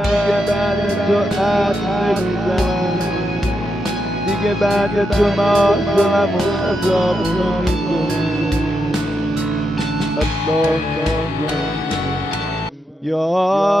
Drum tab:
CC |x-----------|------------|------------|------------|
RD |------------|------------|------------|------------|
HH |--x-x-x-x-x-|x-x-x-x-x-x-|x-x-x-x-x-x-|x-x-x-x-x---|
SD |------o-----|------o-----|------o-----|------o---oo|
BD |o-----------|o---o-------|o-----------|o---o-------|

CC |x-----------|
RD |--x-x-x-x-x-|
HH |------------|
SD |o---o---o---|
BD |o---o-------|